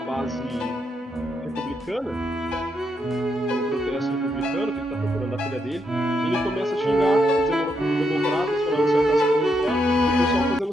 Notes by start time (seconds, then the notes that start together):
Already playing: E4
0.11 D#2 B3
0.60 B4 A5
1.07 D#2
1.56 B4 A5
2.04 E2 E4
2.51 B4 G#5
2.76 F#4
3.00 B2 G#4
3.48 B4 G#5
3.72 F#4
3.96 C#3 C#4
4.42 E5 G#5
4.92 G#2
5.38 E5 G#5
5.86 B2 E4
6.33 D5 G#5
6.57 G#4
6.81 C#3 A4
7.28 C#5 A5
7.52 E4
7.76 D3 F#4
8.23 B4 A5
8.47 G#4
8.71 D3 A4
9.19 B4 A5
9.44 F#4
9.66 E2 B3 B4 G#5
10.40 C#4